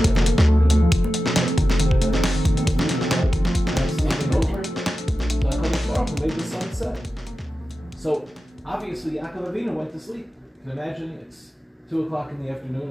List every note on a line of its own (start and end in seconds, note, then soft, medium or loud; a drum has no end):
0.00 0.88 A#2 medium
0.00 7.88 F3 medium
0.00 0.25 A#3 medium
0.00 0.88 D4 medium
0.00 7.88 A4 medium
0.00 downlifter medium
0.04 0.32 F1 medium
0.04 kick loud
0.04 closed hi-hat medium
0.15 snare medium
0.15 low conga medium
0.26 0.32 A#3 medium
0.26 closed hi-hat medium
0.26 high conga medium
0.38 0.87 D2 medium
0.38 0.47 A3 loud
0.38 snare medium
0.48 0.59 A3 loud
0.60 0.65 A#3 medium
0.70 0.80 A3 medium
0.70 closed hi-hat medium
0.70 high conga medium
0.82 0.91 F3 medium
0.92 1.00 F1 loud
0.92 4.39 C4 medium
0.92 2.65 D#4 medium
0.92 kick loud
0.92 closed hi-hat medium
1.04 high conga loud
1.14 closed hi-hat medium
1.26 snare soft
1.36 snare loud
1.36 closed hi-hat medium
1.36 high conga medium
1.48 closed hi-hat soft
1.58 2.40 F1 medium
1.58 1.64 D#3 medium
1.58 kick medium
1.58 closed hi-hat medium
1.70 snare soft
1.70 high conga medium
1.79 1.91 D#3 medium
1.79 closed hi-hat medium
1.91 kick medium
2.01 2.12 A3 medium
2.01 closed hi-hat medium
2.01 high conga medium
2.13 2.18 D#4 medium
2.13 snare soft
2.13 low conga medium
2.24 snare loud
2.24 open hi-hat medium
2.35 2.78 D#3 medium
2.45 kick loud
2.45 closed hi-hat medium
2.45 high conga medium
2.57 closed hi-hat soft
2.67 2.75 F1 loud
2.67 4.41 F4 medium
2.67 kick loud
2.67 closed hi-hat medium
2.79 3.10 F3 medium
2.79 snare medium
2.79 high conga loud
2.79 low conga medium
2.89 snare soft
2.89 closed hi-hat medium
3.01 snare soft
3.11 3.22 F3 medium
3.11 snare loud
3.11 closed hi-hat medium
3.11 high conga medium
3.23 kick medium
3.33 3.48 F1 medium
3.33 3.43 D#3 medium
3.33 kick medium
3.33 closed hi-hat medium
3.45 3.76 F3 medium
3.45 snare soft
3.45 high conga loud
3.55 kick loud
3.55 closed hi-hat medium
3.67 snare medium
3.67 low conga medium
3.76 3.85 D#1 medium
3.76 3.83 F3 medium
3.76 snare loud
3.76 closed hi-hat medium
3.76 high conga medium
3.88 3.98 D#3 medium
3.88 closed hi-hat soft
3.99 4.10 D#4 medium
3.99 kick medium
3.99 closed hi-hat medium
4.10 4.16 F3 medium
4.10 snare loud
4.10 closed hi-hat medium
4.20 4.30 D#3 medium
4.20 closed hi-hat soft
4.20 high conga medium
4.32 4.41 C4 medium
4.32 kick medium
4.32 closed hi-hat medium
4.42 4.50 A#1 loud
4.42 7.89 A#2 medium
4.42 4.52 A#3 medium
4.42 7.89 D4 medium
4.42 kick loud
4.42 closed hi-hat medium
4.54 high conga loud
4.64 closed hi-hat medium
4.76 snare soft
4.86 snare loud
4.86 closed hi-hat medium
4.86 high conga medium
4.98 closed hi-hat soft
5.08 5.90 A#1 medium
5.08 5.14 A3 medium
5.08 kick medium
5.08 closed hi-hat medium
5.19 snare soft
5.19 high conga medium
5.30 5.41 A3 medium
5.30 closed hi-hat medium
5.42 kick medium
5.51 5.62 D4 medium
5.51 closed hi-hat medium
5.51 high conga medium
5.63 5.69 A3 medium
5.63 snare soft
5.73 snare loud
5.73 open hi-hat medium
5.85 6.28 A3 medium
5.95 kick medium
5.95 closed hi-hat medium
5.95 high conga medium
6.07 closed hi-hat soft
6.17 6.25 A#1 loud
6.17 kick loud
6.17 closed hi-hat medium
6.29 6.60 A#3 medium
6.29 snare medium
6.29 high conga medium
6.39 snare soft
6.39 closed hi-hat medium
6.51 snare soft
6.61 6.72 A#3 medium
6.61 snare loud
6.61 closed hi-hat medium
6.61 high conga medium
6.73 kick medium
6.83 6.99 A#1 medium
6.83 6.93 A3 medium
6.83 kick medium
6.83 closed hi-hat medium
6.95 7.26 A#3 medium
6.95 snare soft
6.95 high conga medium
7.05 7.33 F1 medium
7.05 kick loud
7.05 closed hi-hat medium
7.17 snare medium
7.26 7.33 A#3 medium
7.26 closed hi-hat medium
7.26 high conga medium
7.38 7.88 D2 medium
7.38 7.48 A3 loud
7.38 snare medium
7.49 7.60 A3 loud
7.61 7.66 A#3 medium
7.70 7.81 A3 medium
7.70 closed hi-hat medium
7.70 high conga medium
7.82 7.91 F3 medium
7.92 8.01 F1 medium
7.92 8.03 F3 medium
7.92 11.39 F3 medium
7.92 11.39 C4 medium
7.92 11.39 D#4 medium
7.92 11.39 A4 medium
7.92 kick loud
7.92 closed hi-hat medium
8.04 high conga medium
8.14 closed hi-hat medium
8.26 snare soft
8.35 snare loud
8.35 closed hi-hat medium
8.35 high conga medium
8.48 closed hi-hat soft
8.58 9.41 F1 medium
8.58 8.64 D#3 medium
8.58 kick medium
8.58 closed hi-hat medium
8.69 snare soft
8.69 high conga medium
8.80 8.91 D#3 medium
8.80 closed hi-hat medium
8.92 kick medium
9.02 9.12 A3 medium
9.02 kick loud
9.02 closed hi-hat medium
9.02 high conga medium
9.14 9.19 D#4 medium
9.24 closed hi-hat medium
9.36 9.78 D#3 medium
9.36 snare soft
9.46 snare loud
9.46 closed hi-hat medium
9.46 high conga medium
9.58 closed hi-hat soft
9.68 9.76 F1 medium
9.68 kick loud
9.68 closed hi-hat medium
9.79 10.10 F3 medium
9.79 snare medium
9.79 high conga medium
9.90 snare soft
9.90 closed hi-hat medium
10.02 snare soft
10.11 10.23 F3 medium
10.11 snare loud
10.11 closed hi-hat medium
10.11 high conga medium
10.23 kick medium
10.33 10.49 F1 medium
10.33 10.43 D#3 medium
10.33 kick medium
10.33 closed hi-hat medium
10.45 10.76 F3 medium
10.45 snare soft
10.45 high conga medium
10.55 10.83 C2 medium
10.55 kick loud
10.55 closed hi-hat medium
10.67 snare medium
10.77 10.87 C4 medium
10.77 closed hi-hat medium
10.77 high conga medium
10.89 11.38 A1 medium
10.89 10.98 C4 medium
10.89 snare medium
10.99 11.10 C4 medium
10.99 snare loud
10.99 closed hi-hat medium
11.11 11.19 A3 medium
11.11 snare soft
11.21 11.27 D#3 medium
11.21 kick medium
11.21 closed hi-hat medium
11.21 high conga medium
11.33 11.41 F3 medium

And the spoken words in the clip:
you have nothing to eat. You know, like it's, uh, you're going to leave without without sleeping over. So HaKadosh Baruch Hu made the sun set. So obviously Yaakov Avinu went to sleep. You can imagine it's two o'clock in the afternoon